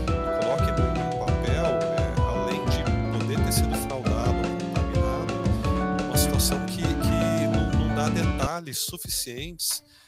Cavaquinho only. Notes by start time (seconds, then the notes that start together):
0.07 D4 G4 B4 E5
0.26 G4 B4 E5
0.59 G4 B4 E5
0.78 D4 G4 B4 E5
0.95 G4 B4 E5
1.12 muted cavaquinho stroke
1.27 G4 B4 E5
1.46 D4 G4 B4 E5
1.64 G4 B4 E5
1.81 muted cavaquinho stroke
1.96 G4 B4 E5
2.34 G4 B4 E5
2.50 D4 G4 B4 E5
2.67 G4 B4 E5
2.86 G4 A4 C#5 F5
3.04 A4 C#5 F5
3.37 A4 C#5 F5
3.56 G4 A4 C#5 F5
3.73 A4 C#5 F5
3.90 muted cavaquinho stroke
4.06 A4 C#5 F5
4.25 G4 A4 C#5 F5
4.42 A4 C#5 F5
4.59 muted cavaquinho stroke
4.76 A4 C#5 F5
5.13 A4 C#5 F5
5.28 G4 A4 C#5 F5
5.44 A4 C#5 F5
5.64 D4 A4 C#5 F#5
5.80 A4 C#5 F#5
6.13 A4 C#5 F#5
6.32 D4 A4 C#5 F#5
6.49 A4 C#5 F#5
6.66 muted cavaquinho stroke
6.82 A4 C#5 F#5
7.02 D4 A4 C#5 F#5
7.20 A4 C#5 F#5
7.36 muted cavaquinho stroke
7.52 A4 C#5 F#5
7.89 A4 C#5 F#5
8.05 D4 A4 C#5 F#5
8.22 A4 C#5 F#5
8.41 D4 A4 C#5 F#5